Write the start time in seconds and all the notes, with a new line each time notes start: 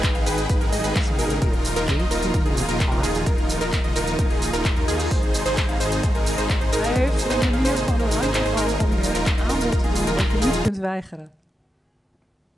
Already playing: G#1 D#3 G#3 B3 G5
0.03 kick, clap, closed hi-hat, shaker
0.15 G#1 D#4 G#4 F5, closed hi-hat
0.26 G#1 D#4 G#4 B4, open hi-hat, shaker
0.38 closed hi-hat, shaker
0.49 G#1 D#4 G#4 B4, kick, closed hi-hat, shaker
0.61 G#1 D#4 G#4 A#4, closed hi-hat
0.72 G#1 D#4 G#4 D#5, open hi-hat, shaker
0.84 G#1 D#4 G#4 B4, closed hi-hat, shaker
0.95 G#2 D#4 G#4 F5, kick, clap, closed hi-hat, shaker
1.07 closed hi-hat
1.19 G#1 D#4 G#4 A#4, open hi-hat, shaker
1.30 closed hi-hat, shaker
1.42 D#1 F3 A#3 D#4 F4 A#4, kick, closed hi-hat, shaker
1.53 closed hi-hat
1.65 open hi-hat, shaker
1.76 D#1 D#4 F4 A#4, clap, closed hi-hat, shaker
1.88 kick, clap, closed hi-hat, shaker
1.99 D#1 D#4 F4 D#5, closed hi-hat
2.11 D#1 D#4 F4 A#4, open hi-hat, shaker
2.23 closed hi-hat, shaker
2.34 D#1 D#4 F4 A#4, kick, closed hi-hat, shaker
2.45 D#1 D#4 F4 G#4, closed hi-hat
2.57 open hi-hat, shaker
2.68 D#1 D#4 F4 A#4, closed hi-hat, shaker
2.80 kick, clap, closed hi-hat, shaker
2.92 D#1 D#4 F4 A#4, closed hi-hat
3.03 D#1 D#4 F4 G#4, open hi-hat, shaker
3.15 closed hi-hat, shaker
3.26 D#1 D#4 F4 A#4, kick, closed hi-hat, shaker
3.38 closed hi-hat
3.49 open hi-hat, shaker
3.61 D#1 D#4 F4 A#4, clap, closed hi-hat, shaker
3.73 kick, clap, closed hi-hat, shaker
3.84 D#1 D#4 F4 D#5, closed hi-hat
3.96 D#1 D#4 F4 A#4, open hi-hat, shaker
4.07 closed hi-hat, shaker
4.19 D#1 D#4 F4 A#4, kick, closed hi-hat, shaker
4.30 D#1 D#4 F4 G#4, closed hi-hat
4.42 open hi-hat, shaker
4.53 D#1 D#4 F4 A#4, closed hi-hat, shaker
4.65 kick, clap, closed hi-hat, shaker
4.76 D#2 D#4 F4 A#4, closed hi-hat
4.88 D#2 D#4 F4 G#4, open hi-hat, shaker
5.00 closed hi-hat, shaker
5.11 G#1 C3 G#3 D#4 G#4 C5, kick, closed hi-hat, shaker
5.23 closed hi-hat
5.34 open hi-hat, shaker
5.46 G#1 D#4 G#4 C5, clap, closed hi-hat, shaker
5.57 kick, clap, closed hi-hat, shaker
5.69 G#1 D#4 G#4 F5, closed hi-hat
5.80 G#1 D#4 G#4 C5, open hi-hat, shaker
5.92 closed hi-hat, shaker
6.03 G#1 D#4 G#4 C5, kick, closed hi-hat, shaker
6.15 G#1 D#4 G#4 A#4, closed hi-hat
6.26 open hi-hat, shaker
6.38 G#1 D#4 G#4 C5, closed hi-hat, shaker
6.50 kick, clap, closed hi-hat, shaker
6.61 G#1 D#4 G#4 C5, closed hi-hat
6.73 G#1 D#4 G#4 A#4, open hi-hat, shaker
6.84 closed hi-hat, shaker
6.95 G#1 A#3 G#4 C5, kick, closed hi-hat, shaker
7.07 closed hi-hat
7.19 open hi-hat, shaker
7.30 G#1 D#4 G#4 C5, clap, closed hi-hat, shaker
7.42 kick, clap, closed hi-hat, shaker
7.53 G#1 D#4 G#4 F5, closed hi-hat
7.65 G#1 D#4 G#4 C5, open hi-hat, shaker
7.76 closed hi-hat, shaker
7.88 G#1 D#4 G#4 C5, kick, closed hi-hat, shaker
7.99 G#1 D#4 G#4 A#4, closed hi-hat
8.11 open hi-hat, shaker
8.23 G#1 D#4 G#4 C5, closed hi-hat, shaker
8.34 clap, closed hi-hat, shaker
8.46 G#1 D#4 G#4 C5, closed hi-hat
8.57 G#1 D#4 G#4 A#4, open hi-hat, shaker
8.69 closed hi-hat, shaker
8.80 D#1 D#3 F3 A#3 D#4 F4 A#4, kick, closed hi-hat, shaker
8.92 closed hi-hat
9.03 open hi-hat, shaker
9.15 D#1 D#4 F4 A#4, clap, closed hi-hat, shaker
9.26 kick, clap, closed hi-hat, shaker
9.38 D#1 D#4 F4 D#5, closed hi-hat
9.49 D#1 D#4 F4 A#4, open hi-hat, shaker
9.61 closed hi-hat, shaker
9.72 D#1 D#4 F4 A#4, kick, closed hi-hat, shaker
9.84 D#1 D#4 F4 G#4, closed hi-hat
9.96 open hi-hat, shaker
10.07 D#1 D#4 F4 A#4, closed hi-hat, shaker
10.19 kick, clap, closed hi-hat, shaker
10.30 D#1 D#4 F4 A#4, closed hi-hat
10.42 D#1 D#4 F4 G#4, open hi-hat, shaker
10.53 closed hi-hat, shaker
10.65 D#1 C4 D#4 A#4, kick, closed hi-hat